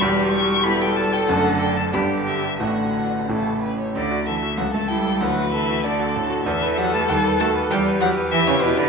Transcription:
Already playing: cello G3
0.01 grand piano E1 E2, violin G4 B5
0.32 violin C#6
0.63 grand piano B3 E4 G4, violin A4 B5
0.81 violin G5
0.96 violin A5
1.13 violin G5
1.28 grand piano F#1 F#2 A3 D4 A4, cello D3, violin F#5
1.60 violin G5
1.77 violin A5
1.92 grand piano G1 G2 B3 D4 G4, cello D3, violin G4 B5
2.26 violin E5
2.59 grand piano A1 A2 A3 D4 F#4, cello D3, violin F#4 F#5
3.28 grand piano A1 A2 A3 C#4 E4, cello C#3, violin A4
3.62 violin B4
3.79 violin C#5
3.95 grand piano D2, cello D3, violin D5
4.11 grand piano F#4
4.26 cello E3, grand piano A4, violin E5
4.42 grand piano F#4
4.57 grand piano C#2, cello F#3, violin A4 F#5
4.74 cello A3, grand piano A4, violin A5
4.88 cello G3, grand piano E4, violin G5
5.06 grand piano A4
5.21 grand piano D2, cello F#3, violin B4 F#5
5.37 grand piano F#4
5.52 cello E3, grand piano A4, violin E5
5.69 grand piano F#4
5.84 cello D3, grand piano D4, violin A4 D5
5.99 grand piano F#4
6.15 cello A2, grand piano D4, violin A4
6.30 grand piano F#4
6.46 grand piano E2, cello E3, violin A4 E5
6.62 grand piano B4
6.78 cello F#3, grand piano G4, violin F#5
6.93 cello A3, grand piano B4, violin A5
7.08 grand piano D#2, cello G3, violin G5
7.25 grand piano B4
7.40 cello A3, grand piano F#4, violin A5
7.55 grand piano B4
7.69 grand piano E2, cello G3, violin G4 G5
7.87 grand piano B4
8.01 cello F#3, grand piano G4, violin F#5
8.17 grand piano B4
8.31 cello E3, grand piano E4, violin G4 E5
8.47 cello C#3, grand piano B4, violin C#5
8.62 cello B2, grand piano E4, violin B4
8.77 cello D3, grand piano B4, violin D5

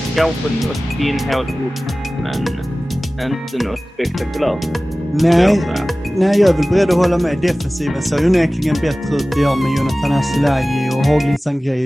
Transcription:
Already playing: clean electric guitar C#3 A#3 C4 G#4, downlifter
0.05 fretless electric bass A#1, open hi-hat, cabasa
0.18 kick, cross-stick, open hi-hat, cabasa
0.34 cabasa
0.62 fretless electric bass F1, open hi-hat, cabasa
0.75 fretless electric bass A#1, kick, open hi-hat, cabasa
0.90 cabasa, claves
1.01 clean electric guitar C#3 A#3 C4
1.07 clean electric guitar G#4
1.19 fretless electric bass G#1, open hi-hat, cabasa
1.32 kick, cross-stick, open hi-hat, cabasa
1.48 fretless electric bass F2, cabasa, claves
1.76 open hi-hat, cabasa
1.86 clean electric guitar C#3 A#3 C4, kick, open hi-hat, cabasa
1.92 clean electric guitar G#4
2.05 open hi-hat, cabasa, claves
2.18 fretless electric bass A#1
2.33 fretless electric bass A#1, open hi-hat, cabasa
2.46 kick, cross-stick, open hi-hat, cabasa
2.63 cabasa
2.90 fretless electric bass F1, open hi-hat, cabasa
3.03 kick, open hi-hat, cabasa
3.20 cabasa
3.31 clean electric guitar C#3 A#3 C4 A#4
3.48 open hi-hat, cabasa
3.60 fretless electric bass F2, kick, cross-stick, open hi-hat, cabasa
3.76 cabasa, claves
4.05 fretless electric bass F1, open hi-hat, cabasa
4.14 fretless electric bass D#2, clean electric guitar F3 C#4 D#4, kick, open hi-hat
4.19 clean electric guitar G#4, cabasa
4.34 open hi-hat, cabasa
4.46 fretless electric bass D#2
4.62 fretless electric bass D#2, open hi-hat, cabasa
4.75 kick, cross-stick, open hi-hat, cabasa
4.91 cabasa
5.19 fretless electric bass A#1, open hi-hat, cabasa
5.32 fretless electric bass D#2, kick, open hi-hat, cabasa
5.48 cabasa, claves
5.57 clean electric guitar F3 C#4
5.62 clean electric guitar D#4 G#4
5.76 fretless electric bass C#2, open hi-hat, cabasa
5.89 kick, cross-stick, open hi-hat, cabasa
6.05 fretless electric bass A#1, cabasa, claves
6.33 open hi-hat, cabasa
6.43 clean electric guitar F3 C#4, kick
6.47 clean electric guitar D#4 G#4, open hi-hat, cabasa
6.63 open hi-hat, cabasa, claves
6.75 fretless electric bass D#2
6.91 fretless electric bass D#2, open hi-hat, cabasa
7.03 kick, cross-stick, open hi-hat, cabasa
7.20 open hi-hat, cabasa
7.48 fretless electric bass A#1, open hi-hat, cabasa
7.60 kick, open hi-hat, cabasa
7.77 cabasa
7.87 fretless electric bass D#2, clean electric guitar F3 C#4 D#4 A#4
8.05 fretless electric bass A#1, open hi-hat, cabasa
8.18 kick, cross-stick, open hi-hat, cabasa
8.34 open hi-hat, cabasa, claves
8.62 open hi-hat, cabasa
8.72 fretless electric bass C#2, clean electric guitar G#3 C#4 F4, kick, open hi-hat, high conga
8.76 clean electric guitar A#4, cabasa
8.90 open hi-hat, high bongo, cabasa
9.03 fretless electric bass C#2, low conga
9.19 fretless electric bass C#2, open hi-hat, cabasa
9.32 flute C#6, kick, cross-stick, open hi-hat, high bongo, cabasa
9.49 cabasa
9.61 flute C6, high bongo, high conga, low conga
9.76 fretless electric bass G#1, open hi-hat, cabasa
9.89 fretless electric bass C#2, flute A#5, kick, open hi-hat, cabasa
10.04 high bongo, cabasa, claves
10.15 clean electric guitar G#3 C#4
10.19 clean electric guitar F4 A#4
10.34 fretless electric bass A#1, open hi-hat, high bongo, high conga, cabasa
10.46 flute G#5, kick, cross-stick, open hi-hat, cabasa
10.62 fretless electric bass G#1, low conga, cabasa, claves
10.76 high bongo
10.91 open hi-hat, cabasa
11.00 clean electric guitar G#3 C#4, kick, open hi-hat
11.04 clean electric guitar F4 A#4, flute F5, high bongo, high conga, cabasa
11.20 open hi-hat, cabasa, claves
11.32 fretless electric bass C#2, low conga

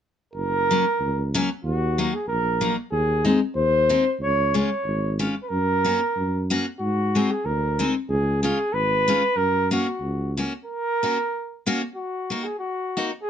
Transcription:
0.34 tuba F#1, flugelhorn A#4
0.71 steel-string acoustic guitar F#3 A#3 C#4
1.00 tuba C#2
1.34 steel-string acoustic guitar F#3 A#3 C#4
1.64 tuba D#2, flugelhorn F#4
1.98 steel-string acoustic guitar F#3 A#3 D#4
2.14 flugelhorn G#4
2.27 tuba A#1, flugelhorn A#4
2.61 steel-string acoustic guitar F#3 A#3 D#4
2.91 tuba D#2, flugelhorn G#4
3.25 steel-string acoustic guitar G#3 C4 D#4, flugelhorn G#4
3.55 tuba D#2, flugelhorn C5
3.89 steel-string acoustic guitar G#3 C4 D#4
4.19 tuba C#2, flugelhorn C#5
4.54 steel-string acoustic guitar G#3 C#4 F4, flugelhorn C#5
4.85 tuba G#1
5.19 steel-string acoustic guitar G#3 C#4 F4
5.43 flugelhorn B4
5.49 tuba F#2, flugelhorn A#4
5.85 steel-string acoustic guitar A#3 C#4 F#4
6.16 tuba F#2
6.50 steel-string acoustic guitar A#3 C#4 F#4
6.80 tuba G#2, flugelhorn F#4
7.15 steel-string acoustic guitar G#3 C4 D#4
7.31 flugelhorn G#4
7.45 tuba D2, flugelhorn A#4
7.79 steel-string acoustic guitar G#3 C4 D#4
8.09 tuba C#2, flugelhorn G#4
8.43 steel-string acoustic guitar G#3 C#4 F4, flugelhorn G#4
8.73 tuba G#1, flugelhorn B4
9.08 steel-string acoustic guitar G#3 C#4 F4
9.36 tuba F#2, flugelhorn A#4
9.71 steel-string acoustic guitar A#3 C#4 F#4, flugelhorn F#4
10.01 tuba C#2
10.37 steel-string acoustic guitar A#3 C#4 F#4
10.65 flugelhorn A#4
11.03 steel-string acoustic guitar A#3 C#4 F#4
11.66 steel-string acoustic guitar A#3 C#4 F#4
11.96 flugelhorn F#4
12.30 steel-string acoustic guitar A#3 D#4 F#4
12.44 flugelhorn G#4
12.59 flugelhorn F#4
12.97 steel-string acoustic guitar A#3 D#4 F#4
13.23 flugelhorn G#4

